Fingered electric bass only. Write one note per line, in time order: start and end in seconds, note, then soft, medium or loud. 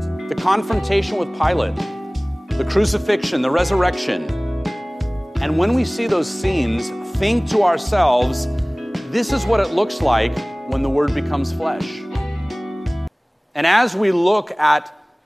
0.00 0.13 E2 loud
0.73 1.03 D2 medium
1.44 1.74 D2 medium
2.15 2.33 C#2 medium
2.51 2.99 C#2 loud
3.58 3.89 B1 medium
4.29 4.60 B1 loud
5.01 5.18 G#1 medium
5.37 5.85 E2 loud
6.44 6.74 D2 medium
7.15 7.46 D2 medium
7.87 8.04 C#2 medium
8.22 8.70 C#2 loud
9.30 9.60 B1 medium
10.01 10.31 B1 loud
10.72 10.90 G#1 medium
11.08 11.56 E2 loud
12.15 12.46 D2 medium
12.86 13.07 D2 medium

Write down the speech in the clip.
the confrontation with Pilate, the crucifixion, the resurrection. And when we see those scenes, think to ourselves, this is what it looks like when the Word becomes flesh. And as we look at